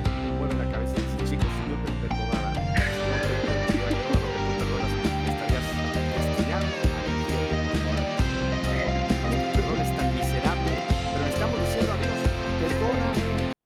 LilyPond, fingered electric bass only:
\new Staff \with { instrumentName = "Fingered electric bass" } { \clef bass \time 3/4 \key g \minor \tempo 4 = 133 c,8 c,8 c,8 c,8 c,8 c,8 | bes,,8 bes,,8 bes,,8 bes,,8 bes,,8 f,,8 | g,,8 g,,8 g,,8 g,,8 g,,4 | g,,8 g,,8 g,,8 g,,8 d,4 |
ees,8 ees,8 ees,8 ees,8 ees,4 | ees,8 ees,8 ees,8 ees,8 d,4 | c,8 c,8 c,8 c,8 c,4 | c,8 c,8 c,8 c,8 c,4 |
f,,8 f,,8 f,,8 f,,8 f,,4 | f,,8 f,,8 f,,8 f,,8 f,,4 | }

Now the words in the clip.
eh, mueve la cabeza y dice, chicos, si yo te perdonara, si yo te, te tuviera que perdonar lo que tú perdonas, estarías destinado al infierno por toda la eternidad. Nuestro perdón es tan miserable, pero le estamos diciendo a Dios, perdóname